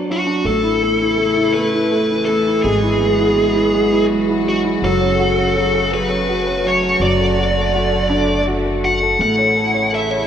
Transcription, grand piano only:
0.00 0.10 F#3 medium
0.00 0.27 D4 soft
0.10 0.45 F#3 soft
0.27 0.45 D4 soft
0.45 0.81 A3 medium
0.63 0.99 E4 soft
0.83 1.16 A3 soft
1.01 1.34 E4 soft
1.18 1.53 A3 soft
1.36 1.72 E4 soft
1.55 1.90 A3 medium
1.73 2.09 E4 soft
1.92 2.27 A3 soft
2.11 2.46 E4 soft
2.28 2.63 A3 medium
2.47 2.64 E4 soft
2.64 2.99 G#3 medium
2.83 3.17 E4 soft
3.01 3.35 G#3 soft
3.19 3.53 E4 soft
3.37 3.72 G#3 soft
3.55 3.90 E4 soft
3.73 4.09 G#3 medium
3.92 4.28 E4 soft
4.10 4.46 G#3 soft
4.29 4.63 E4 soft
4.47 4.82 G#3 soft
4.64 4.82 E4 medium
4.84 5.55 F#3 medium
5.01 5.36 C#4 soft
5.19 6.27 F#4 soft
5.38 5.73 C#4 soft
5.56 5.91 F#3 medium
5.75 6.08 C#4 soft
5.92 6.63 F#3 medium
6.10 6.45 C#4 soft
6.29 6.99 F#4 soft
6.47 6.82 C#4 soft
6.64 7.00 F#3 medium
6.83 7.01 C#4 soft
7.02 9.16 F#3 medium
7.21 7.56 A4 soft
7.38 7.73 F#4 soft
7.58 7.91 A4 soft
7.74 8.45 F#4 medium
7.93 8.27 A4 soft
8.10 9.16 D4 medium
8.28 8.64 A4 soft
8.47 8.82 F#4 soft
8.66 9.01 A4 soft
8.84 9.19 F#4 soft
9.03 9.19 A4 soft
9.20 10.27 A3 medium
9.38 9.72 C#5 soft
9.57 9.91 A4 soft
9.74 10.09 C#5 soft
9.92 10.27 A4 soft
10.11 10.27 C#5 soft

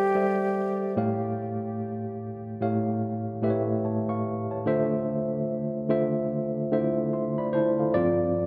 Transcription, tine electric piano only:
0.00 0.15 G3 medium
0.00 0.15 G4 medium
0.00 0.16 A4 medium
0.00 0.15 C5 medium
0.00 0.16 D5 medium
0.00 0.16 E5 medium
0.15 0.96 G3 medium
0.15 0.96 G4 medium
0.15 0.97 A4 medium
0.15 0.97 C5 medium
0.15 0.97 D5 medium
0.15 0.97 E5 medium
0.96 2.32 A2 medium
0.96 2.33 A3 medium
0.96 2.33 G4 medium
0.96 2.33 C#5 medium
0.96 2.33 F5 medium
2.61 3.31 A2 medium
2.61 3.31 A3 medium
2.61 3.31 G4 medium
2.61 3.31 C#5 medium
2.61 3.32 F5 medium
3.42 4.47 A2 medium
3.42 4.47 A3 medium
3.42 4.47 G4 medium
3.42 3.51 B4 medium
3.42 3.84 E5 medium
3.50 3.84 C#5 medium
3.85 4.08 C#5 soft
3.85 4.08 A5 soft
4.09 4.48 F5 medium
4.09 4.48 C#6 medium
4.51 4.90 C#5 soft
4.51 4.89 A5 medium
4.66 5.70 D3 medium
4.66 5.70 A3 medium
4.66 5.71 F4 medium
4.66 5.71 C5 loud
4.66 5.71 E5 loud
5.89 6.59 D3 medium
5.89 6.59 A3 medium
5.89 6.60 F4 medium
5.89 6.60 C5 medium
5.89 6.60 E5 medium
6.71 7.76 D3 medium
6.71 7.76 A3 medium
6.71 6.80 E4 medium
6.71 7.13 C5 medium
6.71 7.13 E5 medium
6.79 7.79 F4 medium
7.13 7.37 E5 soft
7.13 7.37 C6 soft
7.38 7.54 D5 medium
7.38 7.53 B5 medium
7.53 7.93 E4 medium
7.53 7.78 C5 medium
7.53 7.78 A5 medium
7.79 8.18 A4 soft
7.79 8.18 F5 soft
7.94 8.47 G2 medium
7.94 8.47 F3 medium
7.94 8.47 C4 medium
7.94 8.47 F4 medium
7.94 8.47 D5 loud

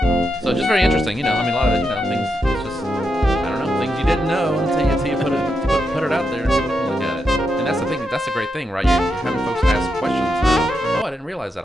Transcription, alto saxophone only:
0.04 0.37 F5 loud
0.62 1.00 F#5 loud
1.23 1.44 F#5 loud
1.42 1.84 F5 loud
1.83 1.95 D#5 loud
1.96 2.05 F#5 medium
2.03 2.43 F5 loud
2.43 2.54 G4 medium
2.54 2.63 G4 medium
2.64 2.83 G#4 medium
2.82 2.98 E4 medium
2.82 2.87 G4 medium
2.97 3.08 G4 medium
2.97 3.03 G#4 soft
3.06 3.27 F4 medium
3.26 3.39 E4 medium
3.38 3.49 F4 medium
3.47 3.65 G4 medium
3.66 3.83 E4 medium
3.87 4.08 E4 medium
4.06 4.16 F4 medium
4.19 4.29 E4 medium
4.28 4.48 F4 medium
4.47 4.49 E4 medium
4.51 4.56 C#4 medium
4.58 4.68 E4 medium
4.67 4.89 C#4 medium
4.89 4.97 C#4 medium
4.98 5.05 C#4 medium
5.08 5.28 E4 medium
5.27 5.49 C#4 medium
5.48 5.66 C4 medium
5.67 5.80 G4 medium
5.78 5.90 G#4 medium
5.88 6.09 A#4 medium
6.08 6.17 G4 medium
6.19 6.36 G#4 medium
6.48 6.61 G4 medium
6.60 6.67 G#4 medium
6.68 6.90 A#4 medium
6.88 6.97 G4 medium
6.99 7.16 G#4 medium
7.28 7.36 G#4 medium
7.38 7.45 G4 medium
7.48 7.69 G#4 medium
7.67 7.80 F4 medium
7.78 7.87 G4 medium
7.85 7.97 G#4 medium
7.98 8.04 A#4 medium
8.85 8.99 C4 medium
8.98 9.12 F4 medium
9.10 9.23 F#4 medium
9.24 9.34 A4 medium
9.33 9.54 F#4 medium
9.53 9.62 F4 medium
9.61 9.71 A4 loud
9.72 9.93 F#4 medium
9.92 10.01 F4 medium
10.01 10.44 C4 medium
10.43 10.59 D#4 loud
10.58 10.71 F#4 medium
10.70 10.74 A4 medium
10.70 10.78 A#4 medium
10.77 10.85 A4 medium
10.84 10.96 A#4 loud
10.94 11.02 A4 medium

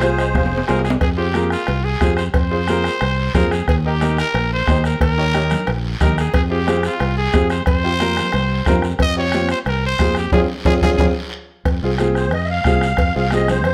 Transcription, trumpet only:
0.00 0.65 G#4 medium
0.68 0.84 A#4 medium
0.84 0.92 G#4 medium
1.02 1.09 G#4 medium
1.17 1.49 G4 medium
1.51 1.86 F4 medium
1.84 2.16 G#4 loud
2.16 2.24 C5 medium
2.34 3.30 C5 loud
3.35 3.53 A#4 loud
3.52 3.68 G#4 medium
3.68 3.76 G#4 medium
3.86 4.17 G4 medium
4.19 4.49 A#4 loud
4.53 4.83 C5 loud
4.85 5.00 A#4 medium
5.02 5.70 A#4 loud
6.02 6.17 A#4 medium
6.19 6.34 G#4 medium
6.35 6.42 G#4 loud
6.51 6.82 G4 medium
6.86 7.16 F4 loud
7.18 7.48 G#4 loud
7.51 7.66 C5 medium
7.66 8.79 C5 loud
9.02 9.17 D#5 loud
9.18 9.48 C#5 loud
9.51 9.59 C5 loud
9.68 9.83 A#4 loud
9.86 10.16 C5 loud
10.18 10.32 G4 medium
10.33 10.41 G#4 medium
10.66 10.74 G#4 loud
10.83 10.91 G#4 loud
10.97 11.06 G#4 medium

